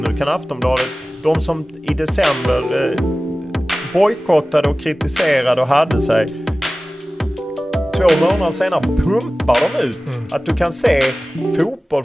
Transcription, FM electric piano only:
Already playing: E3 D4 F#4 G4
2.26 E4 G4
2.45 G4 B4
2.62 F#4 A4
2.82 E4 G4
2.94 F3 C4
3.00 E4 A4
5.87 E3 D4
5.93 F#4 G4
7.38 G4 B4
7.58 B4 D5
7.75 E5
7.95 G4 B4
8.09 F#3 D4 E4 A4
8.13 A#4
8.80 B2 B3
8.86 D4 A4
11.35 E3 D4
11.41 F#4 G4

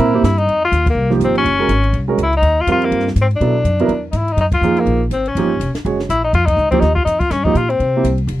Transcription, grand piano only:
Already playing: A#3 C4 E4 A#4
0.14 A#3 C4 E4 G4
1.10 F3 A#3 D#4 G4
1.59 G#3 C#4 F#4 A#4
2.08 G#3 C#4 F#4 A#4
2.68 G3 C4 F4 A#4
3.41 F#3 B3 E4 A4
3.80 F#3 B3 E4 A#4
4.63 F3 A#3 D#4 G#4
5.38 F3 A#3 D#4 G4
5.86 G#3 C#4 F#4 C#5
6.73 F3 A#3 D#4 G4
7.46 F3 A#3 D#4 G4
7.96 A#3 C4 E4 G4

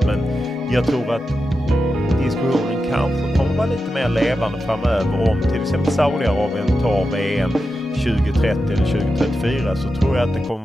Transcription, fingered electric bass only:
0.03 B1
0.70 B1
1.29 C#2
1.70 C#2
1.96 G#1
2.96 C#2
3.37 F#1
4.04 A#1
5.04 G#1
5.45 muted fingered electric bass stroke
5.70 F#1
6.69 B1
7.36 B1
7.96 C#2
8.37 C#2
8.62 G#1
8.79 B1
9.03 C#2
9.46 A#1
9.63 C#2
10.03 F#1

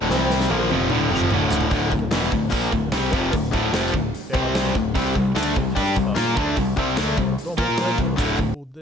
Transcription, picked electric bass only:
0.10 C2
0.50 A#1
0.71 F1
0.92 D1
1.11 F1
1.31 D1
1.71 D1
1.92 D1
2.12 E1
2.32 D1
2.52 A#1
2.73 D1
2.92 C2
3.13 F1
3.33 D1
3.54 D1
3.73 F1
3.93 D1
4.34 C2
4.75 D1
4.95 C2
5.15 C2
5.35 D2
5.56 C2
5.76 G2
5.96 C2
6.17 A#2
6.36 D2
6.57 C2
6.76 C2
6.99 D2
7.17 C2
7.58 A#2
7.98 C2
8.18 D1
8.38 D1

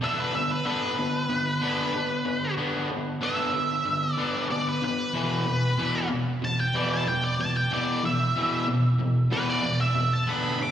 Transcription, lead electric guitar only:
0.04 E5
0.20 B4
0.35 E5
0.51 B4
0.66 B4
3.23 E5
4.11 D5
4.52 D5
4.69 B4
4.84 B4
6.45 A5
6.60 G5
6.76 D5
6.93 A5
7.08 G5
7.24 D5
7.41 A5
7.57 G5
7.73 D5
8.05 E5
9.33 B4
9.49 D5
9.81 E5
10.13 A5
10.29 B5
10.63 D6

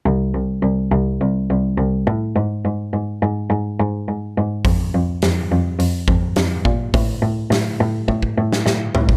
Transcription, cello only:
0.06 C2
0.34 C2
0.63 C2
0.92 C2
1.21 C2
1.50 C2
1.78 C2
2.07 A2
2.36 G#2
2.65 G#2
2.93 G#2
3.22 G#2
3.50 G#2
3.80 G#2
4.08 G#2
4.37 G#2
4.65 F2
4.94 F2
5.23 F2
5.52 F2
5.79 F2
6.08 F2
6.36 F2
6.66 A#2
6.94 A2
7.22 A2
7.51 A2
7.81 A2
8.08 A2
8.38 A2
8.66 A2
8.95 A2

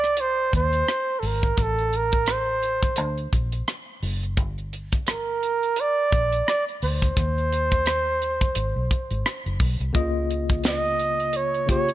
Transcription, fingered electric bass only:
Already playing: C2
0.53 D#2
1.23 G#1
1.58 A1
2.98 D2
3.33 A#1
4.03 F#1
4.38 G1
6.13 A#1
6.83 D2
7.17 D#2
8.56 G#1
8.76 B1
9.11 G#1
9.46 F#1
9.60 B1
9.80 C2
9.95 C#2
11.69 F2

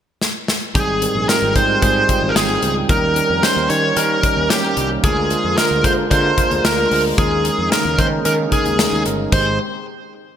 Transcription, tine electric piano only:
0.74 G#2 G3 C4 D#4 G#4
1.01 G3 C4 D#4 A#4
1.28 G3 C4 D#4 F4
1.55 G3 C4 D#4 G#4
1.82 G3 C4 D#4 G#4
2.09 G3 C4 D#4 F4
2.35 G3 C4 D#4 G#4
2.62 G3 C4 D#4 G#4
2.89 D#3 G3 C#4 D#4 A#4
3.16 G3 C#4 D#4 A#4
3.42 G3 C#4 D#4 A#4
3.69 G3 C#4 D#4 C5
3.96 G3 C#4 D#4 A#4
4.23 G3 C#4 D#4 A#4
4.50 G3 C#4 D#4 A#4
4.76 G3 C#4 D#4 A#4
5.03 D3 G#3 D4 F4 A#4
5.30 G#3 D4 F4 C5
5.57 G#3 D4 F4 A#4
5.84 G#3 D4 F4 A#4
6.10 G#3 D4 F4 A#4
6.37 G#3 D4 F4 A#4
6.64 G#3 D4 F4 A#4
6.91 G#3 D4 F4 C5
7.17 D#3 G#3 C#4 D#4 A#4
7.44 G#3 C#4 D#4 A#4
7.71 G#3 C#4 D#4 A#4
7.97 G#3 C#4 D#4 A#4
8.24 G#3 C#4 D#4 A#4
8.51 G#3 C#4 D#4 A#4
8.78 G#3 C#4 D#4 A#4
9.05 G#3 C#4 D#4 A#4
9.32 G#1 G#3 D#4 G4 C5

